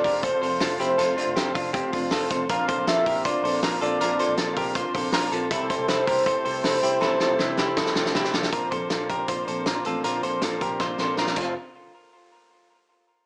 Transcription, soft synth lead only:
Already playing: D5
0.24 C5
0.80 C5
2.50 F5
2.88 E5
3.25 D5
3.82 D5
5.50 A4
5.89 C5
6.06 C5

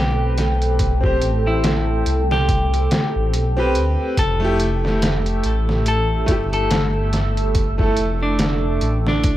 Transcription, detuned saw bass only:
Already playing: B1
1.22 A1
2.06 C2
3.16 A1
3.33 B1
3.75 D2
4.18 F1
5.45 A1
6.28 G1
7.97 F1
8.82 A1

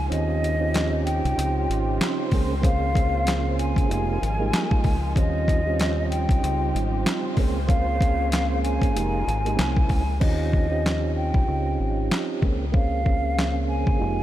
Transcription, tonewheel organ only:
0.10 C4 C#4 D#4 F4 G4
0.59 C4 C#4 D#4 F4 G4
1.36 C4 C#4 D#4 F4 G4
2.32 C#3 A#3 C4 C#4 G#4
2.61 C#3 A#3 C4 C#4 G#4
2.93 C#3 A#3 C4 C#4 G#4
3.88 G#3 A#3 D#4 F4 G4
4.39 G3 G#3 A#3 D#4 F4
5.15 G3 C4 C#4 F4
5.67 G3 C4 C#4 F4
6.39 G3 C4 D#4 F4
7.37 A#3 C4 C#4 G#4
7.67 A#3 C4 C#4 G#4
7.99 A#3 C4 C#4 G#4
8.94 G#3 A#3 D#4 G4
9.45 G#3 A#3 D#4 G4
9.55 A#3 C4 C#4 E4
10.20 C4 C#4 D#4 F4 G4
10.70 C4 C#4 D#4 F4 G4
11.46 C4 C#4 D#4 F4 G4
12.42 C#3 A#3 C4 C#4 G#4
12.72 C#3 A#3 C4 C#4 G#4
13.04 C#3 A#3 C4 C#4 G#4
13.98 G#3 A#3 D#4 F4 G4

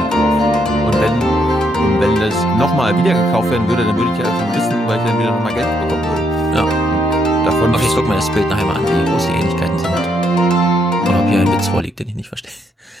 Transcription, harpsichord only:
0.11 D2
0.39 A#3 D4 F4
0.66 D2
0.93 A#3 D4 F4
1.20 D#2
1.48 C4 G4
1.75 D#2
2.03 C4 G4
2.30 F2
2.58 C4 F4
2.86 F2
3.13 C4 F4
3.42 F2
3.68 C4 F4
3.96 F2
4.23 C4 F4
4.47 A#3 D4 F4
4.51 A#2
5.56 A#3 D#4 G4
5.61 D#2
6.66 C4 D#4 G4
8.83 A#3 C#4 G4
8.88 E2
9.92 C4 F4
9.97 F2
11.02 G2 A#3 D4

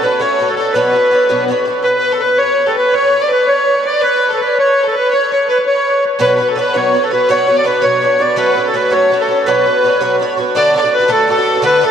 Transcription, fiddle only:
0.03 B4
0.19 C#5
0.49 A4
0.55 A4
0.74 B4
1.83 B4
2.12 A4
2.21 B4
2.38 C#5
2.66 G4 A4
2.76 B4
2.95 C#5
3.21 D5
3.29 B4
3.46 C#5
3.85 D5
4.02 B4
4.30 A4
4.38 B4
4.48 D5
4.55 C#5
4.84 A4
4.92 B4
5.11 C#5
5.30 C#5
5.48 B4
5.66 C#5
6.21 B4
6.35 B4
6.48 A4
6.58 B4
6.74 C#5
7.04 A4
7.12 B4
7.29 C#5
7.57 D5
7.65 B4
7.82 C#5
8.38 B4
8.66 A4
8.75 B4
8.93 C#5
9.22 A4
9.46 B4
10.56 D5
10.76 D5
10.89 B4 C#5
11.10 A4
11.30 A4
11.65 B4
11.84 A4

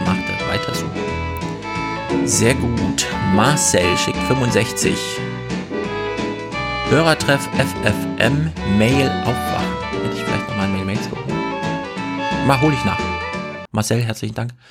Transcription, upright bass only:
0.06 D2
0.40 B1
0.61 muted upright bass stroke
0.74 F#1
1.07 E1
1.41 G#1
1.75 A1
2.09 C#2
2.43 E2
2.77 C#2
3.11 D2
3.46 E2
3.80 F#2
4.13 D2
4.48 G1
4.82 A1
5.16 B1
5.50 F#1
5.85 G#1
6.19 A1
6.53 B1
6.87 D2
7.20 A2
7.54 F#2
7.88 G2
8.22 E2
8.57 D2
8.91 F#2
9.25 E2
9.59 D2
9.93 A#1
10.27 G1
10.61 A1
10.95 A#1
11.29 A1
11.63 G1
11.85 muted upright bass stroke
11.96 A1
12.30 C#2
12.64 D2
12.99 E2
13.33 F#2

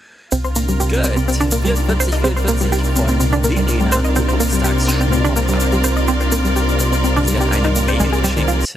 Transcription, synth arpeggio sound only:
0.32 C4
0.44 C5
0.56 A#3
0.69 G3
0.80 G4
1.04 C4
1.17 C4
1.28 C4
1.40 D4
1.52 A#3
1.64 G3
1.88 G3
2.00 C5
2.13 D#5
2.24 C4
2.36 C5
2.48 A#3
2.61 G3
2.72 G4
2.96 C4
3.09 C4
3.20 C4
3.33 D4
3.44 A#3
3.57 G3
3.81 G3
3.92 C5
4.04 D#5
4.16 C4
4.28 C5
4.40 A#3
4.53 G3
4.64 G4
4.88 C4
5.01 C4
5.12 C4
5.24 D4
5.36 A#3
5.49 G3
5.72 G3
5.84 C5
5.96 D#5
6.08 C4
6.21 C5
6.32 A#3
6.45 G3
6.56 G4
6.80 C4
6.93 C4
7.04 C4
7.16 D4
7.28 G3
7.40 G4
7.64 D#4
7.76 A#3
7.88 C5
8.00 G#3
8.12 G#4
8.24 G3
8.36 D#3
8.48 F4

